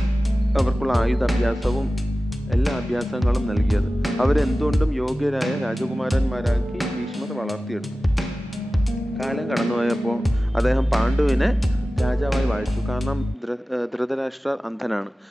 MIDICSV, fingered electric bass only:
0, 0, Header, 1, 3, 480
1, 0, Start_track
1, 0, Tempo, 689655
1, 1375, Time_signature, 4, 2, 24, 8
1, 9298, End_track
2, 0, Start_track
2, 0, Title_t, "Fingered electric bass"
2, 0, Program_c, 0, 33
2, 0, Note_on_c, 0, 33, 109
2, 389, Note_off_c, 0, 33, 0
2, 659, Note_on_c, 0, 33, 94
2, 1015, Note_off_c, 0, 33, 0
2, 1141, Note_on_c, 0, 32, 104
2, 1590, Note_off_c, 0, 32, 0
2, 2579, Note_on_c, 0, 30, 96
2, 2795, Note_off_c, 0, 30, 0
2, 3060, Note_on_c, 0, 34, 94
2, 3276, Note_off_c, 0, 34, 0
2, 7140, Note_on_c, 0, 33, 110
2, 8070, Note_off_c, 0, 33, 0
2, 8340, Note_on_c, 0, 33, 96
2, 8696, Note_off_c, 0, 33, 0
2, 8819, Note_on_c, 0, 32, 104
2, 9269, Note_off_c, 0, 32, 0
2, 9298, End_track
3, 0, Start_track
3, 0, Title_t, "Muted fingered electric bass strokes"
3, 567, Note_on_c, 9, 29, 50
3, 637, Note_off_c, 9, 29, 0
3, 8246, Note_on_c, 9, 29, 49
3, 8316, Note_off_c, 9, 29, 0
3, 9298, End_track
0, 0, End_of_file